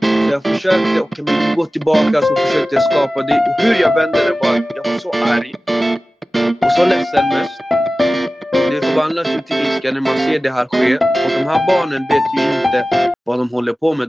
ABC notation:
X:1
M:4/4
L:1/16
Q:1/4=109
K:Dm
V:1 name="Grand piano"
z16 | c4 e4 f4 e2 d2- | d6 z8 z2 | f4 g4 e2 d4 c2- |
c12- c2 z2 | e4 g4 a4 g2 f2 |]
V:2 name="Clean electric guitar"
[A,EGc]2 z [A,EGd] z [A,EGc] [A,EGc] z2 [A,DFc] [A,DFc] z3 [A,DFc] z | z [FGcf] [FGce] z2 [FGce] z4 [FGce] [FGce] z2 [FGce] z | [B,FAd] z2 [B,FAd] z [B,FAd] [B,FAd] z2 [B,FAd] [B,FAe] z3 [B,FAd] z | z [CFBe] [CFBd] z2 [CFBd] z4 [CFBd] [CFBd] z2 [CFBd] z |
[CGAe] z2 [CGAe] z [CGAe] [CGAe] z2 [CGAe] [CGAf] z3 [CGAe] z | z [FGcf] [FGce] z2 [FGce] z4 [FGce] [FGce] z2 [FGce] z |]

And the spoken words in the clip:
Så jag försökte, okej men vi går tillbaka, så försökte jag skapa det. Hur jag vände det var att jag var så arg. Och så ledsen mest. Och det förvandlas ju till ilska när man ser det här ske. Och de här barnen vet ju inte vad de håller på med.